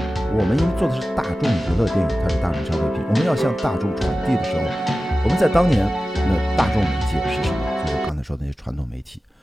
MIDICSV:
0, 0, Header, 1, 7, 480
1, 0, Start_track
1, 0, Tempo, 857143
1, 330, Time_signature, 4, 2, 24, 8
1, 4532, End_track
2, 0, Start_track
2, 0, Title_t, "String section"
2, 0, Program_c, 0, 48
2, 2248, Note_on_c, 0, 66, 75
2, 2249, Note_on_c, 0, 78, 76
2, 4532, Note_off_c, 0, 66, 0
2, 4532, Note_off_c, 0, 78, 0
2, 4532, End_track
3, 0, Start_track
3, 0, Title_t, "Synth bell"
3, 0, Program_c, 1, 98
3, 0, Control_c, 1, 64, 127
3, 0, Note_on_c, 1, 66, 66
3, 0, Note_on_c, 1, 69, 71
3, 0, Note_on_c, 1, 73, 97
3, 0, Note_on_c, 1, 78, 66
3, 0, Note_on_c, 1, 81, 67
3, 90, Note_off_c, 1, 81, 0
3, 90, Note_on_c, 1, 81, 72
3, 211, Note_off_c, 1, 81, 0
3, 216, Note_off_c, 1, 66, 0
3, 216, Note_on_c, 1, 66, 74
3, 318, Note_off_c, 1, 66, 0
3, 330, Note_on_c, 1, 64, 77
3, 336, Note_off_c, 1, 69, 0
3, 336, Control_c, 1, 64, 0
3, 337, Note_off_c, 1, 78, 0
3, 338, Note_off_c, 1, 73, 0
3, 444, Note_off_c, 1, 64, 0
3, 447, Control_c, 1, 64, 127
3, 457, Note_on_c, 1, 67, 72
3, 558, Note_off_c, 1, 67, 0
3, 570, Note_on_c, 1, 69, 68
3, 691, Note_off_c, 1, 69, 0
3, 698, Note_on_c, 1, 72, 70
3, 799, Note_off_c, 1, 72, 0
3, 810, Note_on_c, 1, 76, 93
3, 924, Note_off_c, 1, 76, 0
3, 937, Note_on_c, 1, 64, 73
3, 1001, Note_off_c, 1, 64, 0
3, 1047, Note_on_c, 1, 67, 67
3, 1169, Note_off_c, 1, 67, 0
3, 1174, Note_on_c, 1, 69, 73
3, 1277, Note_off_c, 1, 69, 0
3, 1285, Note_on_c, 1, 72, 73
3, 1402, Note_off_c, 1, 72, 0
3, 1413, Note_on_c, 1, 76, 64
3, 1517, Note_off_c, 1, 76, 0
3, 1524, Note_on_c, 1, 64, 69
3, 1641, Note_off_c, 1, 64, 0
3, 1651, Note_on_c, 1, 67, 69
3, 1755, Note_off_c, 1, 67, 0
3, 1765, Note_on_c, 1, 69, 96
3, 1882, Note_off_c, 1, 69, 0
3, 1892, Note_on_c, 1, 72, 70
3, 1959, Note_off_c, 1, 72, 0
3, 2007, Note_on_c, 1, 76, 65
3, 2129, Note_off_c, 1, 76, 0
3, 2132, Note_on_c, 1, 64, 73
3, 2236, Note_off_c, 1, 64, 0
3, 2242, Note_on_c, 1, 66, 74
3, 2257, Control_c, 1, 64, 0
3, 2360, Note_off_c, 1, 66, 0
3, 2365, Control_c, 1, 64, 127
3, 2370, Note_on_c, 1, 69, 69
3, 2475, Note_off_c, 1, 69, 0
3, 2481, Note_on_c, 1, 73, 72
3, 2606, Note_off_c, 1, 73, 0
3, 2610, Note_on_c, 1, 78, 73
3, 2715, Note_off_c, 1, 78, 0
3, 2724, Note_on_c, 1, 81, 98
3, 2841, Note_off_c, 1, 81, 0
3, 2851, Note_on_c, 1, 66, 73
3, 2918, Note_off_c, 1, 66, 0
3, 2967, Note_on_c, 1, 69, 70
3, 3089, Note_off_c, 1, 69, 0
3, 3094, Note_on_c, 1, 73, 75
3, 3197, Note_off_c, 1, 73, 0
3, 3206, Note_on_c, 1, 78, 74
3, 3322, Note_off_c, 1, 78, 0
3, 3332, Note_on_c, 1, 81, 69
3, 3436, Note_off_c, 1, 81, 0
3, 3446, Note_on_c, 1, 66, 72
3, 3562, Note_off_c, 1, 66, 0
3, 3573, Note_on_c, 1, 69, 73
3, 3676, Note_off_c, 1, 69, 0
3, 3687, Note_on_c, 1, 73, 94
3, 3803, Note_off_c, 1, 73, 0
3, 3817, Note_on_c, 1, 78, 72
3, 3881, Note_off_c, 1, 78, 0
3, 3930, Note_on_c, 1, 81, 72
3, 4050, Note_off_c, 1, 81, 0
3, 4056, Note_on_c, 1, 66, 77
3, 4158, Note_off_c, 1, 66, 0
3, 4170, Note_on_c, 1, 64, 84
3, 4177, Control_c, 1, 64, 0
3, 4263, Control_c, 1, 64, 127
3, 4284, Note_off_c, 1, 64, 0
3, 4294, Note_on_c, 1, 67, 74
3, 4397, Note_off_c, 1, 67, 0
3, 4408, Note_on_c, 1, 69, 68
3, 4530, Note_off_c, 1, 69, 0
3, 4532, End_track
4, 0, Start_track
4, 0, Title_t, "Synth drone"
4, 0, Program_c, 2, 95
4, 0, Note_on_c, 2, 69, 82
4, 4532, Note_off_c, 2, 69, 0
4, 4532, End_track
5, 0, Start_track
5, 0, Title_t, "Felt piano"
5, 0, Program_c, 3, 0
5, 0, Control_c, 3, 64, 127
5, 0, Note_on_c, 3, 54, 83
5, 0, Note_on_c, 3, 57, 76
5, 0, Note_on_c, 3, 61, 80
5, 0, Note_on_c, 3, 66, 93
5, 301, Note_off_c, 3, 54, 0
5, 304, Note_off_c, 3, 57, 0
5, 307, Note_off_c, 3, 61, 0
5, 310, Note_off_c, 3, 66, 0
5, 325, Note_on_c, 3, 55, 89
5, 335, Note_on_c, 3, 60, 83
5, 338, Control_c, 3, 64, 0
5, 340, Note_on_c, 3, 64, 102
5, 446, Control_c, 3, 64, 127
5, 1020, Note_off_c, 3, 55, 0
5, 1025, Note_off_c, 3, 60, 0
5, 1028, Note_off_c, 3, 64, 0
5, 1052, Note_on_c, 3, 55, 85
5, 1058, Note_on_c, 3, 60, 68
5, 1062, Note_on_c, 3, 64, 88
5, 1504, Note_off_c, 3, 55, 0
5, 1507, Note_off_c, 3, 60, 0
5, 1509, Note_off_c, 3, 64, 0
5, 1524, Note_on_c, 3, 55, 76
5, 1532, Note_on_c, 3, 60, 67
5, 1535, Note_on_c, 3, 64, 81
5, 1864, Note_off_c, 3, 55, 0
5, 1867, Note_off_c, 3, 60, 0
5, 1869, Note_off_c, 3, 64, 0
5, 1895, Note_on_c, 3, 55, 90
5, 1902, Note_on_c, 3, 60, 78
5, 1904, Note_on_c, 3, 67, 98
5, 2222, Note_off_c, 3, 55, 0
5, 2225, Note_off_c, 3, 60, 0
5, 2226, Note_off_c, 3, 67, 0
5, 2246, Note_on_c, 3, 54, 87
5, 2251, Note_on_c, 3, 57, 84
5, 2256, Note_on_c, 3, 61, 84
5, 2257, Control_c, 3, 64, 0
5, 2262, Note_on_c, 3, 66, 96
5, 2344, Control_c, 3, 64, 127
5, 2941, Note_off_c, 3, 54, 0
5, 2943, Note_off_c, 3, 57, 0
5, 2946, Note_off_c, 3, 61, 0
5, 2949, Note_off_c, 3, 66, 0
5, 2967, Note_on_c, 3, 54, 85
5, 2969, Note_on_c, 3, 57, 74
5, 2972, Note_on_c, 3, 61, 72
5, 2976, Note_on_c, 3, 66, 89
5, 3421, Note_off_c, 3, 54, 0
5, 3422, Note_off_c, 3, 57, 0
5, 3424, Note_off_c, 3, 61, 0
5, 3426, Note_off_c, 3, 66, 0
5, 3440, Note_on_c, 3, 54, 78
5, 3445, Note_on_c, 3, 57, 74
5, 3452, Note_on_c, 3, 61, 77
5, 3458, Note_on_c, 3, 66, 87
5, 4138, Note_off_c, 3, 54, 0
5, 4140, Note_off_c, 3, 57, 0
5, 4144, Note_off_c, 3, 61, 0
5, 4147, Note_off_c, 3, 66, 0
5, 4159, Note_on_c, 3, 55, 95
5, 4170, Note_on_c, 3, 60, 86
5, 4178, Control_c, 3, 64, 0
5, 4178, Note_on_c, 3, 64, 105
5, 4278, Control_c, 3, 64, 127
5, 4532, Note_off_c, 3, 55, 0
5, 4532, Note_off_c, 3, 60, 0
5, 4532, Note_off_c, 3, 64, 0
5, 4532, End_track
6, 0, Start_track
6, 0, Title_t, "808-style bass"
6, 0, Program_c, 4, 38
6, 0, Note_on_c, 4, 37, 71
6, 308, Note_off_c, 4, 37, 0
6, 329, Note_on_c, 4, 33, 100
6, 441, Note_off_c, 4, 33, 0
6, 934, Note_on_c, 4, 31, 100
6, 1035, Note_off_c, 4, 31, 0
6, 1174, Note_on_c, 4, 33, 99
6, 1275, Note_off_c, 4, 33, 0
6, 2248, Note_on_c, 4, 30, 103
6, 2360, Note_off_c, 4, 30, 0
6, 2859, Note_on_c, 4, 37, 99
6, 2957, Note_off_c, 4, 37, 0
6, 3097, Note_on_c, 4, 30, 97
6, 3196, Note_off_c, 4, 30, 0
6, 3448, Note_on_c, 4, 37, 76
6, 4147, Note_off_c, 4, 37, 0
6, 4169, Note_on_c, 4, 33, 100
6, 4281, Note_off_c, 4, 33, 0
6, 4532, End_track
7, 0, Start_track
7, 0, Title_t, "Drums"
7, 87, Note_on_c, 9, 36, 87
7, 87, Note_on_c, 9, 42, 64
7, 143, Note_off_c, 9, 36, 0
7, 143, Note_off_c, 9, 42, 0
7, 224, Note_on_c, 9, 38, 44
7, 280, Note_off_c, 9, 38, 0
7, 327, Note_on_c, 9, 36, 101
7, 327, Note_on_c, 9, 42, 80
7, 383, Note_off_c, 9, 36, 0
7, 383, Note_off_c, 9, 42, 0
7, 568, Note_on_c, 9, 42, 60
7, 624, Note_off_c, 9, 42, 0
7, 693, Note_on_c, 9, 42, 40
7, 749, Note_off_c, 9, 42, 0
7, 804, Note_on_c, 9, 46, 78
7, 813, Note_on_c, 9, 38, 113
7, 860, Note_off_c, 9, 46, 0
7, 869, Note_off_c, 9, 38, 0
7, 933, Note_on_c, 9, 36, 89
7, 989, Note_off_c, 9, 36, 0
7, 1048, Note_on_c, 9, 42, 66
7, 1104, Note_off_c, 9, 42, 0
7, 1173, Note_on_c, 9, 42, 38
7, 1229, Note_off_c, 9, 42, 0
7, 1284, Note_on_c, 9, 42, 82
7, 1286, Note_on_c, 9, 36, 103
7, 1340, Note_off_c, 9, 42, 0
7, 1342, Note_off_c, 9, 36, 0
7, 1421, Note_on_c, 9, 38, 47
7, 1477, Note_off_c, 9, 38, 0
7, 1525, Note_on_c, 9, 42, 57
7, 1581, Note_off_c, 9, 42, 0
7, 1766, Note_on_c, 9, 42, 84
7, 1774, Note_on_c, 9, 38, 105
7, 1822, Note_off_c, 9, 42, 0
7, 1830, Note_off_c, 9, 38, 0
7, 2007, Note_on_c, 9, 42, 64
7, 2063, Note_off_c, 9, 42, 0
7, 2246, Note_on_c, 9, 36, 99
7, 2247, Note_on_c, 9, 42, 87
7, 2302, Note_off_c, 9, 36, 0
7, 2303, Note_off_c, 9, 42, 0
7, 2487, Note_on_c, 9, 42, 62
7, 2543, Note_off_c, 9, 42, 0
7, 2624, Note_on_c, 9, 38, 38
7, 2680, Note_off_c, 9, 38, 0
7, 2726, Note_on_c, 9, 42, 80
7, 2734, Note_on_c, 9, 38, 110
7, 2782, Note_off_c, 9, 42, 0
7, 2790, Note_off_c, 9, 38, 0
7, 2966, Note_on_c, 9, 42, 67
7, 3022, Note_off_c, 9, 42, 0
7, 3205, Note_on_c, 9, 42, 86
7, 3207, Note_on_c, 9, 36, 103
7, 3261, Note_off_c, 9, 42, 0
7, 3263, Note_off_c, 9, 36, 0
7, 3446, Note_on_c, 9, 42, 61
7, 3502, Note_off_c, 9, 42, 0
7, 3688, Note_on_c, 9, 42, 85
7, 3696, Note_on_c, 9, 38, 113
7, 3744, Note_off_c, 9, 42, 0
7, 3752, Note_off_c, 9, 38, 0
7, 3824, Note_on_c, 9, 38, 56
7, 3880, Note_off_c, 9, 38, 0
7, 3927, Note_on_c, 9, 42, 64
7, 3928, Note_on_c, 9, 36, 86
7, 3983, Note_off_c, 9, 42, 0
7, 3984, Note_off_c, 9, 36, 0
7, 4061, Note_on_c, 9, 38, 42
7, 4117, Note_off_c, 9, 38, 0
7, 4165, Note_on_c, 9, 42, 90
7, 4167, Note_on_c, 9, 36, 101
7, 4221, Note_off_c, 9, 42, 0
7, 4223, Note_off_c, 9, 36, 0
7, 4407, Note_on_c, 9, 42, 65
7, 4463, Note_off_c, 9, 42, 0
7, 4532, End_track
0, 0, End_of_file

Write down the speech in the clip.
我们因为做的是大众娱乐电影，它是大众消费品，我们要向大众传递的时候，我们在当年那大众媒介是什么？就是刚才说的那些传统媒体。